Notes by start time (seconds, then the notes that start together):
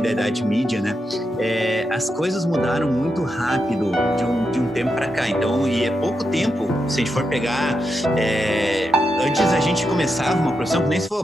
Already playing: B2 D4 A4 D5
0.17 F#4
0.41 D4
0.65 F#4
0.88 D4
1.13 F#3
1.37 D4
1.61 F#4
1.84 D4
2.09 F#4
2.32 D4
2.54 E2 G4 B4 D5
3.03 G3 D4 E4
3.48 G3 D4 E4 G5
3.93 B4 D5 F#5
3.98 B1
4.44 G3 D4 E4
4.86 G3 D4 E4 E5
5.31 G2 G4 B4 D5
5.79 G3 B3 D4
6.24 G3 B3 D4
6.70 D2
7.14 G3 B3 D4
7.60 G3 B3 D4
8.04 E2 G4 B4 E5
8.48 G3 D4 E4
8.93 G3 D4 E4 A5
9.37 B1 B4 D5 G5
9.84 G3 D4 E4
10.26 G3 D4 E4 F#5
10.70 G2 G4 B4 E5